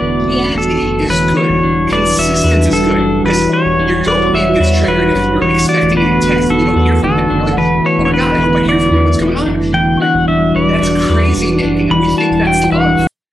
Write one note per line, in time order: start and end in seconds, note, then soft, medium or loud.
0.00 0.24 E1 loud
0.00 1.06 D3 medium
0.00 1.09 E3 medium
0.00 1.06 A3 medium
0.00 1.06 B3 medium
0.00 0.54 D4 soft
0.00 0.27 F#4 medium
0.00 1.05 F#4 medium
0.00 1.91 B4 medium
0.00 0.79 D5 medium
0.27 0.51 E1 medium
0.27 0.82 F#4 soft
0.54 0.78 E1 loud
0.54 1.63 D4 soft
0.54 1.10 A4 medium
0.82 1.06 F#1 medium
0.82 1.35 F#4 soft
1.08 1.32 E1 loud
1.08 5.38 E3 medium
1.08 3.24 E3 medium
1.08 5.38 G3 medium
1.08 3.23 D4 medium
1.08 7.54 F#4 medium
1.08 1.37 B4 medium
1.08 2.27 C#5 medium
1.36 2.17 F#4 medium
1.36 1.92 C#5 medium
1.49 1.61 E1 loud
1.63 1.87 E1 medium
1.63 2.98 D4 medium
1.90 2.14 E1 medium
1.90 2.44 B4 medium
1.90 2.19 D5 loud
2.17 2.41 E1 loud
2.17 2.71 F#4 medium
2.17 2.74 E5 loud
2.44 2.68 E2 medium
2.44 4.06 B4 medium
2.71 2.95 E1 loud
2.71 3.51 F#4 medium
2.71 3.22 A4 loud
2.97 3.21 F#1 medium
2.97 3.79 D4 medium
3.23 3.48 E1 loud
3.23 5.40 E3 medium
3.23 3.53 B4 medium
3.23 5.39 C#5 medium
3.49 4.33 F#4 medium
3.49 4.64 E5 medium
3.53 4.07 C#5 loud
3.65 3.77 E1 loud
3.78 4.02 E1 loud
3.78 5.14 D4 medium
4.06 4.30 E1 loud
4.06 4.60 B4 medium
4.06 4.35 D5 loud
4.33 4.57 E1 loud
4.33 4.86 F#4 medium
4.33 4.90 E5 loud
4.60 4.84 E2 medium
4.60 6.22 B4 medium
4.87 5.11 E1 loud
4.87 5.68 F#4 medium
4.87 5.41 B4 medium
5.14 5.38 F#1 medium
5.14 5.95 D4 medium
5.41 5.65 E1 loud
5.41 9.69 D3 medium
5.41 7.57 E3 medium
5.41 9.70 A3 medium
5.41 9.70 B3 medium
5.41 5.69 C#5 medium
5.68 6.50 F#4 medium
5.68 5.94 D5 medium
5.82 5.94 E1 loud
5.95 6.19 E1 loud
5.95 7.30 D4 medium
5.95 6.52 B4 medium
6.22 6.46 E1 loud
6.22 6.76 B4 medium
6.49 6.73 E1 loud
6.49 7.02 F#4 medium
6.49 7.03 A4 medium
6.76 7.00 E2 medium
6.76 8.38 B4 medium
7.02 7.27 E1 loud
7.02 7.84 F#4 medium
7.02 7.58 A4 medium
7.30 7.54 F#1 medium
7.30 8.11 D4 medium
7.53 7.80 E1 loud
7.53 9.71 E4 loud
7.53 8.68 F#5 medium
7.57 9.72 E3 medium
7.57 7.86 B4 medium
7.57 8.71 A5 medium
7.85 8.64 F#4 medium
7.85 8.04 C#5 medium
7.97 8.10 E1 loud
8.05 8.12 C#5 medium
8.10 8.35 E1 loud
8.10 9.46 D4 medium
8.10 8.68 B4 medium
8.37 8.62 E1 loud
8.37 8.92 B4 medium
8.65 8.89 E1 loud
8.65 9.18 F#4 medium
8.69 9.18 D5 medium
8.91 9.16 E2 medium
8.91 10.54 B4 medium
9.19 9.43 E1 loud
9.19 10.00 F#4 medium
9.46 9.75 F#1 medium
9.46 10.27 D4 medium
9.71 9.97 E1 loud
9.71 13.07 E3 medium
9.71 11.89 E3 medium
9.71 13.07 G3 medium
9.71 13.07 D4 medium
9.71 13.07 F#4 loud
9.71 10.01 G5 loud
9.97 10.81 F#4 medium
9.97 11.12 C#6 medium
10.02 10.27 F#5 loud
10.14 10.26 E1 loud
10.28 10.52 E1 medium
10.28 11.62 D4 medium
10.28 10.56 E5 medium
10.55 10.79 E1 medium
10.55 11.08 B4 medium
10.55 11.60 D5 medium
10.81 11.06 E1 loud
10.81 11.35 F#4 medium
11.08 11.33 E2 medium
11.08 12.71 B4 medium
11.36 11.60 E1 loud
11.36 12.16 F#4 medium
11.63 11.87 F#1 medium
11.63 12.44 D4 medium
11.90 12.14 E1 loud
11.90 13.07 E3 medium
11.90 12.18 B5 medium
12.17 12.97 F#4 medium
12.17 12.45 A5 medium
12.31 12.43 E1 loud
12.44 12.68 E1 loud
12.44 13.07 D4 medium
12.44 12.71 G5 loud
12.71 12.95 E1 loud
12.71 13.07 B4 medium
12.71 13.07 F#5 loud
12.97 13.07 E1 loud
12.97 13.07 F#4 medium